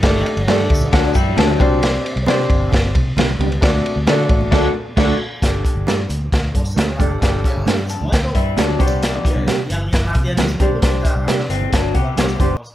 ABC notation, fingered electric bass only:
X:1
M:4/4
L:1/16
Q:1/4=133
K:G
V:1 name="Fingered electric bass" clef=bass
G,,,2 z G,,, G,,2 D,,2 D,,2 G,,2 D,,2 C,,2- | C,,2 z C,, C,2 G,,,2 G,,,2 C,2 C,,2 ^C,,2 | D,,2 z D,, D,2 A,,,2 D,,2 z2 D,,2 z2 | G,,,2 z G,,, G,,2 D,,2 D,,2 G,,2 D,,2 F,,,2 |
G,,,2 z G,,, G,,3 D,, D,,2 G,,2 D,,2 C,,2- | C,,2 z C,, C,2 G,,,2 G,,,2 C,2 D,,2 B,,,2 | C,,2 z C,, C,2 G,,,2 G,,,2 C,2 C,,2 F,,,2 |]